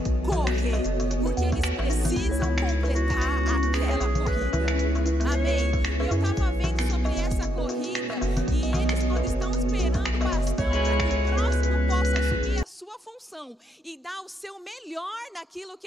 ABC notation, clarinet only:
X:1
M:4/4
L:1/8
Q:"Swing 16ths" 1/4=114
K:C#m
V:1 name="Clarinet"
z8 | E3 F3 G2 | B3 z c3 z | z8 |
z8 | c3 B B4 |]